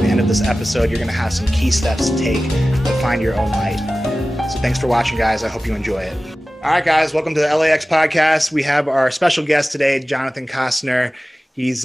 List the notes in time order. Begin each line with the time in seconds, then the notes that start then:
Already playing: G#2 C3 F#3 A#3 F4 F5
0.43 D#2, hi-hat pedal, ride
0.79 kick
0.95 F2, ride
1.46 D2, hi-hat pedal, ride
1.83 snare, ride
1.99 D#2 G3 C4 C#4 F4, ride
2.34 snare, ride
2.50 C2 A#4, hi-hat pedal, ride
2.85 C5, snare, ride
3.00 A#1
3.37 G#5, kick
3.53 G#1 G5, hi-hat pedal, ride
3.88 F5, ride
4.04 A#1 G3 C4 C#4 F4 D#5, ride
4.39 G5
4.55 C2, hi-hat pedal, ride
4.90 A#5, ride
5.07 C#2, ride
5.26 snare
5.42 snare
5.58 A#1, hi-hat pedal, ride
5.95 kick, ride
6.10 G#1 C3 A#3 F4 F#4, ride
6.47 C5
6.62 C2, hi-hat pedal, ride
6.99 snare, ride
7.14 F2 C5, ride
7.50 D#5, snare
7.65 F#2 F5, hi-hat pedal, ride
7.84 snare
8.01 D#5, snare
8.17 G#2 C3 F#3 A#3 F4, ride
8.53 kick
8.69 A#2, hi-hat pedal, ride
9.05 kick, ride
9.20 D#2, ride
9.72 F2, snare, hi-hat pedal
9.90 snare
10.07 snare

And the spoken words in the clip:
the end of this episode, you're going to have some key steps to take to find your own light. So thanks for watching, guys. I hope you enjoy it. All right, guys, welcome to the LAX podcast. We have our special guest today, Jonathan Costner. He's